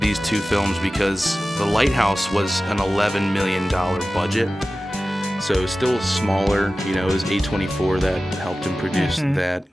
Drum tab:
HH |x-x-x-x-x-x-|x-x-x-x-x-x-|x-x-x-x-x-x-|x-x-x-------|
SD |------o-----|------o-----|------o-----|------o-o-oo|
T2 |------------|------------|------------|---------o--|
BD |o-----o-----|o-----o-----|o-----o-----|o-----o-----|

HH |x-x-x-x-x-x-|
SD |------o-----|
T2 |------------|
BD |o---o-------|